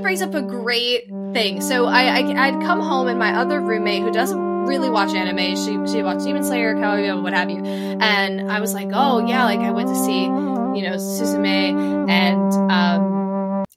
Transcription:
0, 0, Header, 1, 3, 480
1, 0, Start_track
1, 0, Key_signature, -2, "minor"
1, 0, Tempo, 500000
1, 13105, End_track
2, 0, Start_track
2, 0, Title_t, "Duduk"
2, 0, Program_c, 0, 69
2, 1433, Note_on_c, 0, 62, 75
2, 2351, Note_on_c, 0, 63, 80
2, 2365, Note_off_c, 0, 62, 0
2, 2802, Note_on_c, 0, 65, 85
2, 2816, Note_off_c, 0, 63, 0
2, 4089, Note_off_c, 0, 65, 0
2, 4096, Note_on_c, 0, 67, 58
2, 4163, Note_on_c, 0, 65, 94
2, 4177, Note_off_c, 0, 67, 0
2, 4620, Note_on_c, 0, 63, 83
2, 4634, Note_off_c, 0, 65, 0
2, 5062, Note_on_c, 0, 62, 83
2, 5077, Note_off_c, 0, 63, 0
2, 7741, Note_off_c, 0, 62, 0
2, 8594, Note_on_c, 0, 58, 87
2, 9443, Note_on_c, 0, 60, 107
2, 9457, Note_off_c, 0, 58, 0
2, 9967, Note_on_c, 0, 62, 81
2, 9981, Note_off_c, 0, 60, 0
2, 10061, Note_on_c, 0, 60, 80
2, 10075, Note_off_c, 0, 62, 0
2, 10143, Note_on_c, 0, 58, 87
2, 10158, Note_off_c, 0, 60, 0
2, 10229, Note_on_c, 0, 60, 82
2, 10243, Note_off_c, 0, 58, 0
2, 10306, Note_off_c, 0, 60, 0
2, 10731, Note_on_c, 0, 62, 108
2, 11574, Note_on_c, 0, 55, 98
2, 11588, Note_off_c, 0, 62, 0
2, 13105, Note_off_c, 0, 55, 0
2, 13105, End_track
3, 0, Start_track
3, 0, Title_t, "Duduk"
3, 0, Program_c, 1, 69
3, 0, Note_on_c, 1, 55, 42
3, 810, Note_off_c, 1, 55, 0
3, 974, Note_on_c, 1, 55, 41
3, 13105, Note_off_c, 1, 55, 0
3, 13105, End_track
0, 0, End_of_file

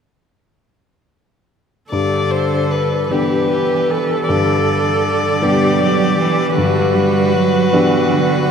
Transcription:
0, 0, Header, 1, 5, 480
1, 0, Start_track
1, 0, Key_signature, 1, "major"
1, 0, Tempo, 806452
1, 1135, Time_signature, 6, 3, 24, 8
1, 2085, Tempo, 768246
1, 5210, End_track
2, 0, Start_track
2, 0, Title_t, "Violin"
2, 0, Program_c, 0, 40
2, 1133, Note_on_c, 0, 74, 33
2, 1373, Note_on_c, 0, 72, 35
2, 1382, Note_off_c, 0, 74, 0
2, 1613, Note_on_c, 0, 71, 31
2, 1622, Note_off_c, 0, 72, 0
2, 1838, Note_off_c, 0, 71, 0
2, 1841, Note_on_c, 0, 71, 30
2, 2549, Note_off_c, 0, 71, 0
2, 2571, Note_on_c, 0, 74, 33
2, 3970, Note_off_c, 0, 74, 0
2, 3997, Note_on_c, 0, 71, 44
2, 5210, Note_off_c, 0, 71, 0
2, 5210, End_track
3, 0, Start_track
3, 0, Title_t, "Viola"
3, 0, Program_c, 1, 41
3, 1137, Note_on_c, 1, 69, 32
3, 1853, Note_on_c, 1, 67, 31
3, 1862, Note_off_c, 1, 69, 0
3, 2078, Note_off_c, 1, 67, 0
3, 2082, Note_on_c, 1, 67, 36
3, 2333, Note_on_c, 1, 69, 41
3, 2342, Note_off_c, 1, 67, 0
3, 3285, Note_on_c, 1, 67, 42
3, 3295, Note_off_c, 1, 69, 0
3, 3998, Note_off_c, 1, 67, 0
3, 4007, Note_on_c, 1, 66, 43
3, 5210, Note_off_c, 1, 66, 0
3, 5210, End_track
4, 0, Start_track
4, 0, Title_t, "Grand piano"
4, 0, Program_c, 2, 0
4, 1143, Note_on_c, 2, 43, 32
4, 1246, Control_c, 2, 64, 127
4, 1832, Note_off_c, 2, 43, 0
4, 1852, Note_on_c, 2, 59, 21
4, 1853, Note_on_c, 2, 62, 24
4, 1857, Note_on_c, 2, 67, 25
4, 2544, Note_off_c, 2, 59, 0
4, 2545, Note_off_c, 2, 62, 0
4, 2547, Note_off_c, 2, 67, 0
4, 2576, Note_on_c, 2, 43, 35
4, 2580, Control_c, 2, 64, 0
4, 2683, Control_c, 2, 64, 127
4, 3260, Note_off_c, 2, 43, 0
4, 3285, Note_on_c, 2, 59, 27
4, 3285, Note_on_c, 2, 62, 31
4, 3290, Note_on_c, 2, 67, 31
4, 3973, Note_off_c, 2, 59, 0
4, 3973, Note_off_c, 2, 62, 0
4, 3975, Note_off_c, 2, 67, 0
4, 4004, Control_c, 2, 64, 0
4, 4007, Note_on_c, 2, 43, 41
4, 4110, Control_c, 2, 64, 127
4, 4702, Note_off_c, 2, 43, 0
4, 4724, Note_on_c, 2, 59, 33
4, 4728, Note_on_c, 2, 62, 33
4, 4728, Note_on_c, 2, 67, 35
4, 5210, Note_off_c, 2, 59, 0
4, 5210, Note_off_c, 2, 62, 0
4, 5210, Note_off_c, 2, 67, 0
4, 5210, End_track
5, 0, Start_track
5, 0, Title_t, "Cello"
5, 0, Program_c, 3, 42
5, 1134, Note_on_c, 3, 50, 28
5, 1825, Note_off_c, 3, 50, 0
5, 1850, Note_on_c, 3, 52, 29
5, 2573, Note_on_c, 3, 50, 34
5, 2582, Note_off_c, 3, 52, 0
5, 3275, Note_on_c, 3, 55, 36
5, 3285, Note_off_c, 3, 50, 0
5, 3511, Note_on_c, 3, 54, 40
5, 3521, Note_off_c, 3, 55, 0
5, 3749, Note_off_c, 3, 54, 0
5, 3752, Note_on_c, 3, 52, 42
5, 3992, Note_on_c, 3, 50, 41
5, 4001, Note_off_c, 3, 52, 0
5, 4234, Note_on_c, 3, 55, 44
5, 4244, Note_off_c, 3, 50, 0
5, 4476, Note_on_c, 3, 54, 42
5, 4486, Note_off_c, 3, 55, 0
5, 4724, Note_on_c, 3, 52, 40
5, 4734, Note_off_c, 3, 54, 0
5, 4969, Note_on_c, 3, 50, 46
5, 4979, Note_off_c, 3, 52, 0
5, 5200, Note_off_c, 3, 50, 0
5, 5210, End_track
0, 0, End_of_file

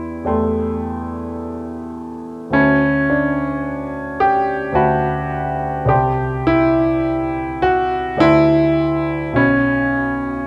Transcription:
0, 0, Header, 1, 2, 480
1, 0, Start_track
1, 0, Tempo, 1132075
1, 1082, Time_signature, 3, 2, 24, 8
1, 1083, Tempo, 1102941
1, 2043, Tempo, 1153846
1, 3963, Tempo, 1204819
1, 4399, End_track
2, 0, Start_track
2, 0, Title_t, "Grand piano"
2, 0, Program_c, 0, 0
2, 0, Control_c, 0, 64, 127
2, 0, Note_on_c, 0, 40, 37
2, 0, Note_on_c, 0, 64, 75
2, 0, Note_on_c, 0, 67, 33
2, 0, Note_on_c, 0, 74, 30
2, 0, Note_on_c, 0, 79, 30
2, 0, Note_on_c, 0, 84, 35
2, 96, Note_off_c, 0, 40, 0
2, 98, Note_off_c, 0, 67, 0
2, 101, Note_off_c, 0, 74, 0
2, 102, Note_on_c, 0, 40, 45
2, 103, Note_off_c, 0, 79, 0
2, 105, Note_off_c, 0, 84, 0
2, 105, Note_on_c, 0, 67, 36
2, 108, Note_on_c, 0, 74, 35
2, 113, Note_on_c, 0, 79, 37
2, 114, Note_on_c, 0, 57, 79
2, 117, Note_on_c, 0, 84, 36
2, 120, Note_off_c, 0, 64, 0
2, 1055, Note_off_c, 0, 40, 0
2, 1056, Note_off_c, 0, 67, 0
2, 1058, Note_off_c, 0, 74, 0
2, 1060, Note_off_c, 0, 79, 0
2, 1060, Note_on_c, 0, 38, 45
2, 1063, Note_off_c, 0, 84, 0
2, 1065, Note_on_c, 0, 66, 36
2, 1069, Note_on_c, 0, 76, 37
2, 1072, Note_on_c, 0, 81, 40
2, 1074, Note_on_c, 0, 61, 93
2, 1077, Note_on_c, 0, 83, 39
2, 1078, Note_off_c, 0, 57, 0
2, 1089, Control_c, 0, 64, 0
2, 1159, Control_c, 0, 64, 127
2, 1319, Note_on_c, 0, 62, 68
2, 1320, Note_off_c, 0, 61, 0
2, 1800, Note_on_c, 0, 67, 97
2, 1801, Note_off_c, 0, 62, 0
2, 2012, Note_off_c, 0, 38, 0
2, 2015, Note_off_c, 0, 66, 0
2, 2017, Note_off_c, 0, 76, 0
2, 2018, Note_off_c, 0, 81, 0
2, 2021, Note_off_c, 0, 83, 0
2, 2026, Note_on_c, 0, 38, 54
2, 2033, Note_on_c, 0, 76, 41
2, 2038, Note_on_c, 0, 81, 48
2, 2040, Note_off_c, 0, 67, 0
2, 2040, Note_on_c, 0, 66, 85
2, 2041, Note_on_c, 0, 83, 44
2, 2495, Note_off_c, 0, 38, 0
2, 2498, Note_on_c, 0, 36, 49
2, 2499, Note_off_c, 0, 76, 0
2, 2502, Note_off_c, 0, 81, 0
2, 2503, Note_off_c, 0, 83, 0
2, 2506, Note_on_c, 0, 74, 40
2, 2511, Note_on_c, 0, 67, 89
2, 2511, Note_on_c, 0, 81, 41
2, 2512, Note_on_c, 0, 84, 39
2, 2517, Note_off_c, 0, 66, 0
2, 2525, Control_c, 0, 64, 0
2, 2587, Control_c, 0, 64, 127
2, 2753, Note_on_c, 0, 64, 96
2, 2755, Note_off_c, 0, 67, 0
2, 3234, Note_on_c, 0, 66, 99
2, 3235, Note_off_c, 0, 64, 0
2, 3450, Note_off_c, 0, 36, 0
2, 3454, Note_off_c, 0, 74, 0
2, 3457, Note_off_c, 0, 81, 0
2, 3457, Note_off_c, 0, 84, 0
2, 3459, Note_on_c, 0, 38, 54
2, 3462, Note_on_c, 0, 67, 41
2, 3467, Note_on_c, 0, 74, 46
2, 3473, Note_on_c, 0, 81, 47
2, 3475, Note_off_c, 0, 66, 0
2, 3475, Note_on_c, 0, 64, 114
2, 3476, Note_on_c, 0, 84, 46
2, 3483, Control_c, 0, 64, 0
2, 3556, Control_c, 0, 64, 127
2, 3936, Note_off_c, 0, 38, 0
2, 3938, Note_off_c, 0, 67, 0
2, 3940, Note_off_c, 0, 74, 0
2, 3943, Note_off_c, 0, 81, 0
2, 3943, Note_on_c, 0, 35, 49
2, 3945, Note_off_c, 0, 84, 0
2, 3948, Note_on_c, 0, 66, 40
2, 3953, Note_on_c, 0, 75, 37
2, 3956, Note_on_c, 0, 80, 41
2, 3957, Note_on_c, 0, 61, 93
2, 3959, Note_off_c, 0, 64, 0
2, 3959, Note_on_c, 0, 83, 40
2, 3965, Control_c, 0, 64, 0
2, 4029, Control_c, 0, 64, 127
2, 4399, Note_off_c, 0, 35, 0
2, 4399, Note_off_c, 0, 61, 0
2, 4399, Note_off_c, 0, 66, 0
2, 4399, Note_off_c, 0, 75, 0
2, 4399, Note_off_c, 0, 80, 0
2, 4399, Note_off_c, 0, 83, 0
2, 4399, End_track
0, 0, End_of_file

